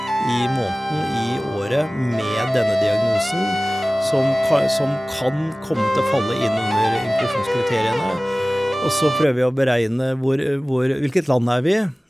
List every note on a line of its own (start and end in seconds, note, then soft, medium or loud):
0.00 0.31 C2 medium
0.00 0.94 G2 medium
0.00 1.58 C3 medium
0.07 0.31 A5 medium
0.29 2.81 C2 medium
0.29 0.44 G#5 medium
0.44 1.83 G5 medium
0.94 3.43 G2 soft
1.58 2.18 C3 medium
2.12 2.22 E5 medium
2.18 4.05 C3 medium
2.18 2.41 D5 medium
2.39 2.49 F#5 medium
2.48 3.16 E5 medium
2.81 5.29 C2 medium
3.15 3.84 F#5 medium
3.43 5.90 G2 medium
3.83 5.23 E5 medium
4.05 4.67 C3 medium
4.67 6.54 C3 medium
5.29 7.77 C2 medium
5.75 6.08 C5 medium
5.91 8.37 G2 medium
6.06 6.43 D5 medium
6.41 6.58 E5 medium
6.54 7.14 C3 medium
6.54 6.72 F#5 medium
6.71 6.86 A5 medium
6.84 6.96 G5 medium
6.95 7.05 F#5 medium
7.06 7.20 E5 medium
7.14 9.01 C3 medium
7.19 7.32 D5 medium
7.30 7.44 C5 medium
7.46 7.73 B4 medium
7.73 7.92 A4 medium
7.77 9.24 C2 medium
7.92 8.11 A4 medium
8.09 8.19 C5 medium
8.17 8.74 B4 medium
8.38 9.24 G2 medium
8.72 9.24 D5 medium
9.01 9.24 C3 medium